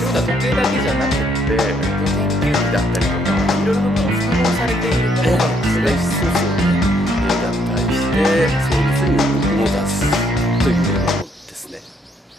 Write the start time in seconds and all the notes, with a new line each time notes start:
Already playing: A#1 A#2
0.04 snare
0.16 kick, closed hi-hat
0.28 C2 C3
0.40 closed hi-hat
0.52 G2 G3, kick
0.64 snare, closed hi-hat
0.76 C#2 C#3
0.88 C2 C3, kick, closed hi-hat
1.00 snare
1.11 C#2 C#3, kick, closed hi-hat
1.35 closed hi-hat
1.47 kick
1.59 snare, closed hi-hat
1.82 G1 G2, kick, closed hi-hat
2.06 kick, closed hi-hat
2.30 closed hi-hat
2.42 D2 D3, kick
2.54 A#1 A#2, snare, closed hi-hat
2.77 kick, closed hi-hat
3.01 F1 F2, kick, closed hi-hat
3.25 G1 G2, closed hi-hat
3.37 kick, snare
3.48 snare, closed hi-hat
3.73 closed hi-hat
3.96 kick, closed hi-hat
4.08 A1 A2
4.20 closed hi-hat
4.32 F2 F3, kick, snare
4.44 snare, closed hi-hat
4.56 B1 B2
4.68 A1 A2, kick, closed hi-hat
4.80 snare
4.92 B1 B2, kick, closed hi-hat
5.16 closed hi-hat
5.27 kick
5.39 snare, closed hi-hat
5.63 A1 A2, kick, closed hi-hat
5.87 F1 F2, kick, closed hi-hat
6.10 G1 G2, closed hi-hat
6.22 F1 F2, kick, snare
6.35 G1 G2, snare, closed hi-hat
6.58 F2 F3, kick, closed hi-hat
6.70 F1 F2
6.82 G1 G2, kick, closed hi-hat
7.06 A#1 A#2, snare, closed hi-hat
7.18 kick
7.29 snare, closed hi-hat
7.53 closed hi-hat
7.77 kick, closed hi-hat
7.88 C2 C3
8.01 closed hi-hat
8.13 G2 G3, kick
8.25 snare, closed hi-hat
8.35 C#2 C#3
8.48 C2 C3, kick, closed hi-hat
8.71 C#2 C#3, kick, closed hi-hat
8.95 closed hi-hat
9.07 kick
9.18 snare, closed hi-hat
9.42 G1 G2, kick, closed hi-hat
9.66 kick, closed hi-hat
9.89 closed hi-hat
10.01 D2 D3, kick, snare
10.12 A#1 A#2, snare, closed hi-hat
10.37 kick, closed hi-hat
10.60 F1 F2, kick, closed hi-hat
10.84 G1 G2, closed hi-hat
10.96 kick
11.07 snare, closed hi-hat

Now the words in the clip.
ということは時計だけじゃなくってその天球儀だったりとか、はい。い、ろいろなものが複合されているものなんですね、ええそれ一つをね、えー合体して精密に動かすというものですね。